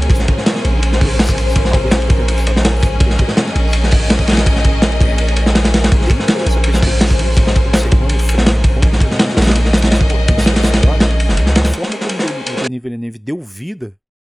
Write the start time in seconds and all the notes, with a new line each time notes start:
Already playing: C#4 G#4 A#4
0.02 ride
0.10 A#1 C5, kick, ride
0.19 snare
0.28 kick, ride
0.38 snare
0.46 snare, ride
0.56 snare
0.64 A#1, ride
0.83 ride
0.93 snare
1.01 kick, open hi-hat
1.19 snare, ride
1.29 kick
1.38 ride
1.56 kick, ride
1.65 snare
1.73 kick, ride
1.91 snare, ride
2.02 ride
2.10 A#1, kick, ride
2.28 ride
2.38 ride
2.47 ride
2.56 snare
2.65 snare, ride
2.83 kick, ride
3.00 A#1 D#5, kick, ride
3.10 snare
3.19 kick, ride
3.28 snare
3.37 snare, ride
3.46 snare
3.55 A#1, ride
3.73 ride
3.83 snare
3.91 kick, open hi-hat
4.10 snare, ride
4.19 kick
4.28 snare, ride
4.32 snare, ride
4.37 snare, ride
4.46 kick, ride
4.56 snare
4.64 kick, ride
4.82 snare, ride
4.92 ride
5.00 A#1, kick, ride
5.18 ride
5.28 ride
5.36 ride
5.46 snare
5.55 snare, ride
5.65 snare, ride
5.74 snare, ride
5.84 snare, ride
5.92 A#1 C5, kick, ride
6.01 snare
6.10 kick, ride
6.19 snare
6.28 snare, ride
6.38 snare
6.46 A#1, ride
6.64 ride
6.74 snare
6.82 kick, open hi-hat
7.01 snare, ride
7.11 kick
7.19 ride
7.37 kick, ride
7.47 snare
7.56 kick, ride
7.73 snare, ride
7.83 ride
7.92 A#1, kick, ride
8.09 ride
8.19 ride
8.29 ride
8.38 snare
8.46 snare, ride
8.64 kick, ride
8.82 A#1 D#5, kick, ride
8.93 snare
9.00 kick, ride
9.11 snare
9.19 snare, ride
9.28 snare
9.37 A#1, snare, ride
9.42 snare, ride
9.47 snare, ride
9.50 snare, ride
9.55 ride
9.65 snare
9.73 snare, ride
9.82 snare, ride
9.92 snare, ride
10.01 kick
10.10 ride
10.28 kick, ride
10.38 snare
10.46 snare, ride
10.56 snare, ride
10.64 snare, ride
10.73 snare, ride
10.83 A#1, kick, ride
11.00 snare, ride
11.10 ride
11.20 ride
11.29 F1, snare
11.37 C#2, ride
11.46 snare
11.56 snare, ride
11.64 snare, ride
11.73 C#4 G#4 A#4 C5, ride
11.83 snare
11.92 ride
12.01 snare
12.09 ride
12.19 snare
12.28 ride
12.46 ride
12.57 snare
12.64 open hi-hat